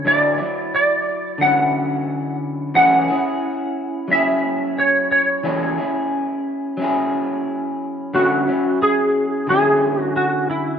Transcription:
0.05 D3 F#3 E4 D5
0.38 F#3 E4
0.75 D5
1.38 D3 F#3 F#5
1.43 C#4 E4
2.74 E3 F#3 C#4 E4 G#4 F#5
3.08 C#4 E4 G#4
4.08 F#3 C#4 E5
4.12 E4 G#4
4.79 C#5
5.11 C#5
5.43 E3 F#3 C#4 E4 G#4
5.78 C#4 E4 G#4
6.77 F#3 C#4
6.82 E4 G#4
8.13 D3 F#3 C#4 E4 F#4
8.47 F#3 C#4 E4
8.82 G#4
9.47 D3 F#3 G#4
9.52 C#4 E4
10.01 F#4
10.16 F#4
10.50 E4

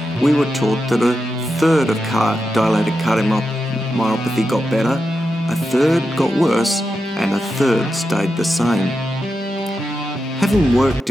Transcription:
Already playing: E2
0.15 C3
0.91 B2
1.48 E2
1.85 A2
2.61 E2
3.17 C3
3.92 B2
4.48 C3
4.86 E3
5.62 C3
6.19 G3
6.94 G3
7.51 C3
7.88 E3
8.64 C3
9.22 G3
9.78 D3
10.16 C3
10.52 G1 G2, kick, crash
10.91 C2 C3, kick, crash

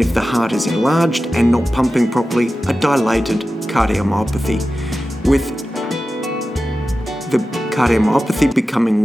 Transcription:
Already playing: B3 D4 E4 F#4 G#4
0.02 E2 D3 E4 G#4, kick, open hi-hat, shaker
0.19 B3 D4 E4 F#4 G#4, open hi-hat
0.35 shaker
0.50 B3 D4 E4 F#4 G#4, open hi-hat, shaker
0.67 B4, snare, open hi-hat, shaker
0.85 open hi-hat
1.00 shaker
1.18 open hi-hat, shaker
1.32 E2 G#4, open hi-hat, shaker
1.65 B1, kick, shaker
1.84 E4, open hi-hat, shaker
1.99 open hi-hat, shaker
2.16 open hi-hat
2.30 A3 C#4 E4 F#4 G#4, snare, shaker
2.48 open hi-hat, shaker
2.63 F#2 E3 A3 C#4 F#4, open hi-hat, shaker
2.80 A3 C#4 E4 F#4 G#4, open hi-hat
2.96 E4, shaker
3.12 A3 C#4 E4 F#4 G#4, kick, open hi-hat, shaker
3.30 snare, open hi-hat, shaker
3.47 open hi-hat
3.62 shaker
3.79 kick, open hi-hat, shaker
3.94 F#2, open hi-hat, shaker
4.26 C#2, shaker
4.44 A3 C#4 E4 F#4 A4, open hi-hat, shaker
4.60 open hi-hat, shaker
4.78 open hi-hat
4.92 snare, shaker
5.10 open hi-hat, shaker
5.24 D2 D3 B3, kick, open hi-hat, shaker
5.41 B3 D4 E4 F#4 A4, open hi-hat
5.58 shaker
5.74 B3 D4 E4 F#4 A4, open hi-hat, shaker
5.91 B4, snare, open hi-hat, shaker
6.08 open hi-hat
6.23 F#4, shaker
6.41 open hi-hat, shaker
6.55 D2 B3 A4, open hi-hat, shaker
6.88 A1, kick, shaker
7.06 D4 F#4, open hi-hat, shaker
7.21 open hi-hat, shaker
7.39 open hi-hat
7.52 B3 D4 E4 F#4 A4, snare, shaker
7.72 open hi-hat, shaker
7.86 D2 B3 G#4 C#5, open hi-hat, shaker
8.03 B3 D4 E4 F#4 A4, open hi-hat
8.13 G#4
8.19 F#4, shaker
8.34 B3 D4 E4 F#4 A4, kick, open hi-hat, shaker

